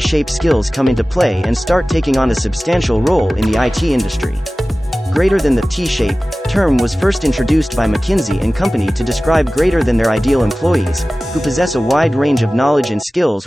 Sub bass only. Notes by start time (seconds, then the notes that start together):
0.05 F#1
0.28 F#1
0.40 A1
0.63 F#1
0.87 F#1
1.10 F#1
1.33 F#2
1.67 F#1
1.80 F#1
1.91 F#1
2.14 F#1
2.26 A1
2.49 F#1
2.73 F#1
2.96 F#1
3.19 F#2
3.42 C#2
3.53 A1
3.66 E1
3.77 F#1
4.00 F#1
4.12 A1
4.35 F#1
4.59 F#1
4.82 F#1
5.05 F#2
5.39 F#1
5.52 F#1
5.63 F#1
5.86 F#1
5.98 A1
6.22 F#1
6.45 F#1
6.68 F#1
6.91 F#2
7.25 F#1
7.38 F#1
7.49 F#1
7.72 F#1
7.84 A1
8.07 F#1
8.31 F#1
8.54 F#1
8.77 F#2
9.11 F#1
9.24 F#1
9.35 F#1
9.58 F#1
9.70 A1
9.94 F#1
10.17 F#1
10.40 F#1
10.63 F#2
10.87 C#2
10.98 A1
11.10 E1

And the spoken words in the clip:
shaped skills come into play and start taking on a substantial role in the IT industry. Greater than the T shape term was first introduced by McKinsey and Company to describe greater than their ideal employees, who possess a wide range of knowledge and skills